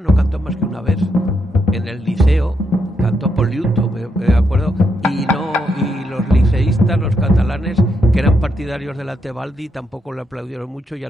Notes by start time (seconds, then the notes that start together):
0.09 taiko, taiko low-mid, taiko high
0.49 taiko high
0.62 taiko high
0.88 taiko low-mid, taiko high
1.01 taiko high
1.15 taiko high
1.28 taiko low-mid
1.54 taiko low-mid, taiko high
1.68 taiko low-mid, taiko high
2.08 taiko high
2.20 taiko, taiko mid, taiko high
2.60 taiko high
2.72 taiko high
2.99 taiko mid, taiko high
3.13 taiko high
3.25 taiko high
3.38 taiko mid
3.64 taiko mid, taiko high
3.77 taiko mid, taiko high
4.16 taiko high
4.28 taiko, taiko low-mid, taiko high
4.54 taiko low-mid
4.67 taiko high
4.80 taiko low-mid, taiko high
5.05 taiko rim, taiko high
5.18 taiko high
5.30 taiko rim, taiko high
5.55 taiko rim
5.69 taiko high
5.82 taiko high
6.19 taiko high
6.30 taiko, taiko low-mid, taiko mid, taiko high
6.42 taiko low-mid, taiko mid
6.55 taiko low-mid, taiko mid
6.67 taiko low-mid, taiko mid, taiko high
6.79 taiko low-mid, taiko mid, taiko high
6.92 taiko low-mid, taiko mid
7.04 taiko low-mid, taiko mid
7.17 taiko low-mid, taiko mid, taiko high
7.29 taiko, taiko low-mid, taiko mid, taiko high
7.66 taiko high
7.78 taiko low-mid, taiko mid, taiko high
8.03 taiko, taiko low-mid, taiko mid
8.15 taiko high
8.26 taiko, taiko low-mid, taiko mid, taiko high